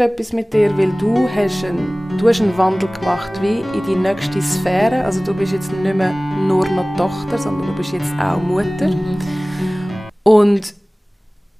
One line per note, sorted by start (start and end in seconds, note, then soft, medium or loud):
0.53 2.38 D3 soft
0.86 1.46 F#3 soft
1.16 1.67 F#4 soft
1.47 2.09 F#3 soft
1.78 2.41 D4 soft
2.10 2.41 F#3 soft
2.40 4.18 A2 soft
2.71 3.33 G3 soft
3.03 3.51 G4 soft
3.34 3.92 G3 soft
3.63 4.22 C#4 soft
3.93 4.23 G3 soft
4.21 5.96 D3 medium
4.50 5.06 F#3 soft
4.80 5.26 F#4 medium
5.08 5.68 F#3 soft
5.38 6.00 D4 soft
5.69 6.00 F#3 soft
6.01 7.94 D3 medium
6.31 6.94 G3 soft
6.64 7.15 G4 medium
6.95 7.61 G3 soft
7.28 7.98 C#4 soft
7.63 7.98 G3 soft
8.00 9.87 D3 medium
8.31 8.95 F#3 soft
8.63 9.15 F#4 soft
8.96 9.58 F#3 soft
9.27 9.90 D4 soft
9.59 9.90 F#3 soft
9.89 10.10 A2 medium